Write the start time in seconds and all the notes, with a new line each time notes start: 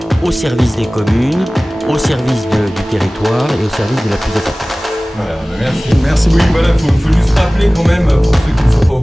Already playing: A3 E4 A4 E5, riser
0.01 closed hi-hat
0.11 kick, clap
0.26 closed hi-hat
0.35 open hi-hat
0.50 closed hi-hat
0.60 A1, kick, clap
0.74 closed hi-hat
0.84 open hi-hat
0.98 closed hi-hat
1.08 A1, kick, clap
1.22 closed hi-hat
1.32 C2, open hi-hat
1.46 A1, closed hi-hat
1.56 A1, kick, clap
1.71 closed hi-hat
1.81 C2, open hi-hat
1.95 closed hi-hat
2.05 A1, kick, clap
2.19 closed hi-hat
2.29 clap, open hi-hat
2.43 closed hi-hat
2.53 kick, clap
2.67 closed hi-hat
2.77 clap, open hi-hat
2.92 closed hi-hat
3.02 A1, kick, clap
3.16 closed hi-hat
3.26 clap, open hi-hat
3.40 closed hi-hat
3.50 A1, kick, clap
3.64 A1, closed hi-hat
3.74 clap, open hi-hat
3.88 closed hi-hat
3.98 kick, clap
4.13 clap, closed hi-hat
4.23 clap, open hi-hat
4.37 clap, closed hi-hat
4.47 A1, kick, clap
4.61 clap, closed hi-hat
4.71 clap, open hi-hat
4.85 clap, closed hi-hat
4.95 reverse cymbal
5.68 snare
5.82 mid tom
5.91 A1 A3 E4 A4, kick, closed hi-hat, crash, tambourine, downlifter
6.06 tambourine
6.16 open hi-hat
6.30 closed hi-hat, tambourine
6.40 A1, kick, clap, closed hi-hat
6.55 tambourine
6.64 open hi-hat
6.79 closed hi-hat, tambourine
6.89 kick, closed hi-hat
7.03 A1, tambourine
7.13 open hi-hat
7.27 A1, closed hi-hat, tambourine
7.37 kick, clap, closed hi-hat
7.51 tambourine
7.61 open hi-hat
7.75 closed hi-hat, tambourine
7.85 kick, closed hi-hat, tambourine
8.00 A1, tambourine
8.10 open hi-hat
8.24 closed hi-hat, tambourine
8.34 kick, clap, closed hi-hat, tambourine
8.48 A1, tambourine
8.58 A1, clap, open hi-hat
8.72 closed hi-hat, tambourine
8.82 kick, closed hi-hat, tambourine